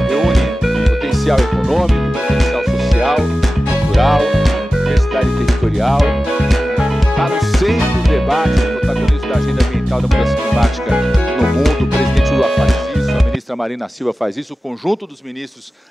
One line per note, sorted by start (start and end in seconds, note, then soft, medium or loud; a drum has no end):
0.00 0.57 C#5 loud
0.09 0.23 A3 medium
0.09 0.23 D#4 medium
0.09 0.23 F#4 medium
0.09 0.23 B4 medium
0.09 open hi-hat medium
0.24 0.44 B1 loud
0.24 0.35 A3 soft
0.24 0.35 D#4 medium
0.24 0.35 F#4 medium
0.24 0.35 C#5 medium
0.35 0.52 A3 medium
0.35 0.50 D#4 medium
0.35 0.49 F#4 medium
0.35 0.48 B4 medium
0.35 kick loud
0.35 snare loud
0.35 clap loud
0.35 closed hi-hat medium
0.50 muted clean electric guitar stroke medium
0.61 0.82 A1 medium
0.61 1.16 B4 loud
0.61 muted clean electric guitar stroke soft
0.61 open hi-hat medium
0.75 0.86 A3 soft
0.75 0.87 D#4 medium
0.75 0.86 F#4 medium
0.75 0.86 B4 medium
0.86 kick loud
0.86 closed hi-hat medium
1.01 1.12 A3 medium
1.01 1.12 D#4 medium
1.01 1.13 F#4 medium
1.01 1.13 B4 medium
1.11 1.33 C#2 medium
1.11 1.39 G#4 medium
1.11 muted clean electric guitar stroke soft
1.11 open hi-hat medium
1.26 muted clean electric guitar stroke soft
1.37 1.75 A4 loud
1.37 muted clean electric guitar stroke soft
1.37 kick loud
1.37 snare loud
1.37 clap loud
1.37 closed hi-hat medium
1.51 1.61 B1 loud
1.51 muted clean electric guitar stroke soft
1.64 1.75 B1 loud
1.64 open hi-hat medium
1.76 1.87 C2 loud
1.76 muted clean electric guitar stroke soft
1.89 2.10 C#2 loud
1.89 2.06 B3 loud
1.89 2.06 E4 loud
1.89 2.06 G#4 medium
1.89 2.18 G#4 loud
1.89 2.06 B4 medium
1.89 kick loud
1.89 closed hi-hat medium
2.14 2.28 B3 medium
2.14 2.26 E4 medium
2.14 2.27 E4 medium
2.14 2.27 G#4 medium
2.14 2.27 B4 medium
2.14 2.68 B4 loud
2.14 2.26 C#5 medium
2.14 2.26 G#5 loud
2.14 open hi-hat medium
2.28 2.39 C#2 loud
2.28 2.38 B3 medium
2.28 2.38 E4 medium
2.28 2.39 G#4 medium
2.28 2.40 C#5 medium
2.39 2.56 B3 medium
2.39 2.53 E4 medium
2.39 2.53 G#4 medium
2.39 2.52 B4 loud
2.39 kick loud
2.39 snare loud
2.39 clap loud
2.39 closed hi-hat medium
2.53 muted clean electric guitar stroke medium
2.65 2.87 B1 medium
2.65 2.95 C#5 loud
2.65 muted clean electric guitar stroke soft
2.65 open hi-hat medium
2.79 2.90 B3 medium
2.79 2.90 E4 soft
2.79 2.91 G#4 medium
2.79 2.91 B4 medium
2.91 3.03 E4 medium
2.91 3.20 B4 loud
2.91 3.03 C#5 medium
2.91 3.03 G#5 loud
2.91 muted clean electric guitar stroke soft
2.91 kick loud
2.91 closed hi-hat medium
3.05 3.15 B3 medium
3.05 3.16 E4 medium
3.05 3.16 G#4 medium
3.05 3.16 B4 medium
3.16 3.38 E2 loud
3.16 3.69 G#4 medium
3.16 muted clean electric guitar stroke soft
3.16 open hi-hat medium
3.30 muted clean electric guitar stroke soft
3.42 muted clean electric guitar stroke soft
3.42 kick loud
3.42 snare loud
3.42 clap loud
3.42 closed hi-hat medium
3.56 3.66 C#2 medium
3.56 muted clean electric guitar stroke medium
3.69 3.80 F#1 loud
3.69 3.91 E4 medium
3.69 3.91 C#5 medium
3.69 3.91 G#5 loud
3.69 snare soft
3.69 open hi-hat medium
3.82 3.92 G1 loud
3.82 muted clean electric guitar stroke medium
3.94 4.15 G#1 loud
3.94 4.11 G#3 medium
3.94 4.11 D#4 medium
3.94 4.11 F#4 loud
3.94 4.11 B4 medium
3.94 4.68 C#5 loud
3.94 kick loud
3.94 closed hi-hat medium
4.19 4.33 G#3 medium
4.19 4.33 D#4 medium
4.19 4.32 F#4 medium
4.19 4.33 B4 medium
4.19 open hi-hat medium
4.33 4.43 G#1 loud
4.33 4.43 G#3 medium
4.33 4.44 D#4 medium
4.33 4.44 F#4 medium
4.33 4.45 C#5 medium
4.45 4.66 G#3 medium
4.45 4.59 D#4 medium
4.45 4.59 F#4 medium
4.45 4.58 B4 loud
4.45 kick loud
4.45 snare loud
4.45 clap loud
4.45 closed hi-hat medium
4.60 muted clean electric guitar stroke soft
4.71 4.92 F#1 medium
4.71 5.01 B4 loud
4.71 muted clean electric guitar stroke soft
4.71 open hi-hat medium
4.86 4.97 G#3 medium
4.86 4.97 D#4 medium
4.86 4.98 F#4 medium
4.86 4.97 B4 medium
4.97 5.75 G#4 medium
4.97 muted clean electric guitar stroke soft
4.97 kick loud
4.97 closed hi-hat medium
5.11 5.22 G#3 medium
5.11 5.22 D#4 medium
5.11 5.22 F#4 medium
5.11 5.23 B4 medium
5.21 5.43 B1 medium
5.21 muted clean electric guitar stroke soft
5.21 open hi-hat medium
5.37 muted clean electric guitar stroke soft
5.47 muted clean electric guitar stroke soft
5.47 kick loud
5.47 snare loud
5.47 clap medium
5.47 closed hi-hat medium
5.62 5.72 G#1 medium
5.62 muted clean electric guitar stroke soft
5.74 5.86 B1 medium
5.74 snare soft
5.74 open hi-hat medium
5.88 5.98 C2 medium
5.88 muted clean electric guitar stroke medium
5.99 6.20 C#2 loud
5.99 6.08 E3 loud
5.99 6.08 G#3 loud
5.99 6.17 B3 medium
5.99 6.08 C#4 loud
5.99 6.17 E4 medium
5.99 6.08 G#4 loud
5.99 6.17 G#4 medium
5.99 6.17 B4 medium
5.99 6.28 C#5 loud
5.99 kick loud
5.99 closed hi-hat medium
6.24 6.34 G#3 medium
6.24 6.39 B3 medium
6.24 6.34 C#4 medium
6.24 6.37 E4 medium
6.24 6.34 E4 medium
6.24 6.40 E4 medium
6.24 6.39 G#4 medium
6.24 6.52 B4 loud
6.24 6.39 B4 medium
6.24 6.37 C#5 medium
6.24 6.34 C#5 medium
6.24 6.37 G#5 medium
6.24 open hi-hat medium
6.39 6.49 C#2 loud
6.39 6.50 B3 medium
6.39 6.51 E4 medium
6.39 6.51 G#4 medium
6.39 6.51 C#5 medium
6.50 6.68 B3 medium
6.50 6.65 E4 loud
6.50 6.65 G#4 medium
6.50 6.80 B4 loud
6.50 6.64 B4 loud
6.50 kick loud
6.50 snare loud
6.50 clap loud
6.50 closed hi-hat medium
6.66 6.75 G#3 medium
6.66 6.75 B3 medium
6.66 6.75 E4 medium
6.66 6.75 B4 medium
6.66 muted clean electric guitar stroke medium
6.76 6.98 C#2 medium
6.76 6.85 E3 loud
6.76 6.85 G#3 medium
6.76 6.85 C#4 medium
6.76 6.85 G#4 loud
6.76 7.04 A4 loud
6.76 muted clean electric guitar stroke soft
6.76 open hi-hat medium
6.90 7.01 B3 soft
6.90 7.02 E4 medium
6.90 7.02 G#4 medium
6.90 7.02 B4 medium
7.02 7.14 E4 medium
7.02 7.77 G#4 loud
7.02 7.14 C#5 medium
7.02 7.14 G#5 medium
7.02 muted clean electric guitar stroke soft
7.02 kick loud
7.02 closed hi-hat medium
7.16 7.27 C#3 loud
7.16 7.28 B3 medium
7.16 7.28 E4 medium
7.16 7.28 G#4 medium
7.16 7.28 B4 medium
7.27 7.37 E3 medium
7.27 7.37 G#3 medium
7.27 7.37 C#4 medium
7.27 7.37 G#4 loud
7.27 muted clean electric guitar stroke soft
7.27 open hi-hat medium
7.42 7.52 G#2 loud
7.42 muted clean electric guitar stroke soft
7.53 muted clean electric guitar stroke soft
7.53 kick loud
7.53 snare loud
7.53 clap loud
7.53 closed hi-hat medium
7.68 7.78 E2 loud
7.68 7.79 B3 medium
7.68 7.79 E4 medium
7.68 7.80 G#4 medium
7.68 7.80 B4 medium
7.79 7.91 B1 loud
7.79 7.93 A3 medium
7.79 7.93 D#4 medium
7.79 8.02 F#4 loud
7.79 7.93 F#4 medium
7.79 7.93 B4 medium
7.79 8.02 D#5 loud
7.79 8.02 A5 loud
7.79 open hi-hat medium
7.94 8.06 A#1 medium
7.94 muted clean electric guitar stroke soft
8.04 8.26 B1 loud
8.04 8.21 A3 medium
8.04 8.22 D#4 medium
8.04 8.22 F#4 medium
8.04 8.22 B4 loud
8.04 8.31 C#5 loud
8.04 kick loud
8.04 closed hi-hat medium
8.30 8.44 A3 medium
8.30 8.45 D#4 medium
8.30 8.44 F#4 medium
8.30 8.55 B4 loud
8.30 8.45 B4 medium
8.30 open hi-hat medium
8.45 8.55 B1 loud
8.45 8.55 A3 medium
8.45 8.56 D#4 medium
8.45 8.57 F#4 medium
8.45 8.57 C#5 medium
8.56 8.73 A3 medium
8.56 8.70 D#4 medium
8.56 8.70 F#4 medium
8.56 9.05 B4 loud
8.56 8.69 B4 medium
8.56 kick loud
8.56 snare loud
8.56 clap loud
8.56 closed hi-hat medium
8.70 muted clean electric guitar stroke soft
8.82 9.04 A1 medium
8.82 muted clean electric guitar stroke medium
8.82 open hi-hat medium
8.96 9.07 A3 medium
8.96 9.08 D#4 medium
8.96 9.08 F#4 medium
8.96 9.08 B4 medium
9.04 9.10 A4 medium
9.08 9.86 G#4 medium
9.08 muted clean electric guitar stroke medium
9.08 kick loud
9.08 closed hi-hat medium
9.23 9.33 A3 medium
9.23 9.34 D#4 medium
9.23 9.34 F#4 medium
9.23 9.34 B4 medium
9.33 9.55 C#2 medium
9.33 open hi-hat medium
9.48 muted clean electric guitar stroke soft
9.59 muted clean electric guitar stroke soft
9.59 kick loud
9.59 snare loud
9.59 clap loud
9.59 closed hi-hat medium
9.73 9.84 B1 medium
9.73 muted clean electric guitar stroke medium
9.86 9.97 B1 loud
9.86 snare soft
9.86 open hi-hat medium
10.00 10.10 C2 loud
10.00 muted clean electric guitar stroke soft
10.11 10.32 C#2 loud
10.11 10.20 E3 loud
10.11 10.20 G#3 loud
10.11 10.28 B3 medium
10.11 10.20 C#4 loud
10.11 10.28 E4 medium
10.11 10.20 G#4 loud
10.11 10.28 G#4 medium
10.11 10.29 C#5 loud
10.11 10.60 C#5 loud
10.11 kick loud
10.11 closed hi-hat medium
10.37 10.45 G#3 medium
10.37 10.50 B3 medium
10.37 10.45 C#4 medium
10.37 10.49 E4 medium
10.37 10.46 E4 medium
10.37 10.50 E4 medium
10.37 10.50 G#4 medium
10.37 10.45 C#5 loud
10.37 10.49 C#5 medium
10.37 10.50 C#5 medium
10.37 10.49 G#5 medium
10.37 open hi-hat medium
10.51 10.61 C#2 loud
10.51 10.61 B3 medium
10.51 10.62 E4 medium
10.51 10.62 G#4 medium
10.51 10.63 D#5 medium
10.62 10.79 B3 medium
10.62 10.76 E4 medium
10.62 10.76 G#4 medium
10.62 10.75 C#5 loud
10.62 kick loud
10.62 snare loud
10.62 clap loud
10.62 closed hi-hat medium
10.77 10.86 G#3 medium
10.77 10.86 B3 medium
10.77 10.86 E4 medium
10.77 10.86 B4 medium
10.77 muted clean electric guitar stroke medium
10.89 11.10 B1 medium
10.89 10.97 E3 loud
10.89 10.97 G#3 loud
10.89 10.97 C#4 medium
10.89 10.97 G#4 loud
10.89 11.19 B4 loud
10.89 muted clean electric guitar stroke soft
10.89 open hi-hat medium
11.02 11.13 B3 soft
11.02 11.13 E4 medium
11.02 11.14 G#4 medium
11.02 11.14 C#5 medium
11.14 11.26 E4 medium
11.14 11.44 F#4 loud
11.14 11.26 C#5 loud
11.14 11.26 G#5 medium
11.14 muted clean electric guitar stroke medium
11.14 kick loud
11.14 closed hi-hat medium
11.28 11.39 B3 medium
11.28 11.39 E4 medium
11.28 11.40 G#4 loud
11.28 11.40 C#5 medium
11.39 11.61 E2 medium
11.39 11.49 G#3 medium
11.39 11.49 B3 medium
11.39 11.49 E4 medium
11.39 11.93 G#4 medium
11.39 11.49 B4 loud
11.39 muted clean electric guitar stroke soft
11.39 open hi-hat medium
11.54 muted clean electric guitar stroke medium
11.65 11.83 B3 medium
11.65 11.80 E4 medium
11.65 11.79 G#4 medium
11.65 11.79 C#5 loud
11.65 kick loud
11.65 snare loud
11.65 clap loud
11.65 closed hi-hat medium
11.80 11.89 C#2 loud
11.80 muted clean electric guitar stroke soft
11.91 12.03 B1 loud
11.91 12.14 E4 loud
11.91 12.14 C#5 medium
11.91 12.14 G#5 loud
11.91 muted clean electric guitar stroke medium
11.91 snare soft
11.91 open hi-hat medium
12.05 12.15 C2 medium
12.05 12.16 B3 medium
12.05 12.17 E4 medium
12.05 12.17 G#4 medium
12.05 12.17 C#5 medium
12.17 12.38 C#2 loud
12.17 12.34 B3 medium
12.17 12.34 E4 medium
12.17 12.34 G#4 medium
12.17 12.95 C#5 loud
12.17 12.34 D#5 medium
12.17 kick loud
12.17 closed hi-hat medium
12.42 12.56 B3 medium
12.42 12.56 E4 medium
12.42 12.56 G#4 medium
12.42 12.57 D#5 medium
12.42 open hi-hat medium
12.57 12.67 C#2 loud
12.57 12.67 B3 medium
12.57 12.68 E4 medium
12.57 12.68 G#4 medium
12.57 12.69 E5 medium
12.68 12.85 B3 medium
12.68 12.82 E4 medium
12.68 12.82 G#4 medium
12.68 12.81 D#5 medium
12.68 kick loud
12.68 snare loud
12.68 clap loud
12.68 closed hi-hat medium
12.83 muted clean electric guitar stroke soft
12.94 13.16 C#2 loud
12.94 13.21 B4 loud
12.94 muted clean electric guitar stroke soft
12.94 open hi-hat medium
13.08 13.19 B3 soft
13.08 13.20 E4 soft
13.08 13.20 G#4 medium
13.08 13.20 D#5 medium
13.20 13.36 C#5 medium
13.20 muted clean electric guitar stroke soft
13.20 kick loud
13.20 closed hi-hat medium